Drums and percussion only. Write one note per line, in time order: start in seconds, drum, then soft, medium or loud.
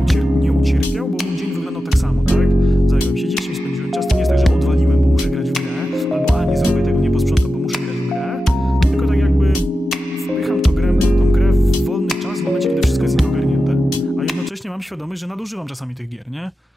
0.10 kick medium
0.10 closed hi-hat medium
0.83 closed hi-hat medium
1.19 finger snap medium
1.19 closed hi-hat medium
1.92 kick medium
1.92 closed hi-hat medium
2.28 closed hi-hat medium
3.01 closed hi-hat medium
3.37 finger snap medium
3.37 closed hi-hat medium
4.10 kick medium
4.10 closed hi-hat medium
4.46 kick loud
4.46 closed hi-hat medium
5.19 closed hi-hat medium
5.55 finger snap medium
5.55 closed hi-hat medium
6.28 kick medium
6.28 closed hi-hat medium
6.64 closed hi-hat medium
7.37 kick medium
7.37 closed hi-hat medium
7.73 finger snap medium
7.73 closed hi-hat medium
8.46 kick medium
8.46 closed hi-hat medium
8.82 kick medium
8.82 closed hi-hat medium
9.55 closed hi-hat medium
9.91 finger snap medium
9.91 closed hi-hat medium
10.64 kick medium
10.64 closed hi-hat medium
11.01 closed hi-hat medium
11.74 closed hi-hat medium
12.10 finger snap medium
12.10 closed hi-hat medium
12.83 kick medium
12.83 closed hi-hat medium
13.19 kick medium
13.19 closed hi-hat medium
13.92 closed hi-hat medium
14.28 finger snap medium
14.28 closed hi-hat medium